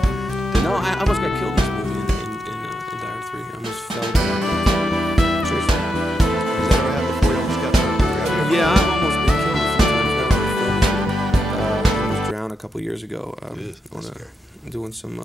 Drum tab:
CC |----------------|x---------------|x---------------|----------------|
RD |----------------|----------------|----x---x---x---|x---x---x---x---|
HH |x-o-x-o-x-o-x-o-|----------------|--o-p-o-p-o-p-o-|p-o-p-o-p-o-p-o-|
SD |----o-------o---|------------o-oo|----o-------o---|----o-------o---|
BD |o---o---o---o---|o---------------|o---o---o---o---|o---o---o---o-o-|

CC |----------------|----------------|
RD |x---x---x---x---|x---x---x---x---|
HH |p-o-p-o-p-o-p-o-|p-o-p-o-p-o-p-o-|
SD |----o-------o---|----o-------o---|
BD |----o---o---o---|o---o---o---o---|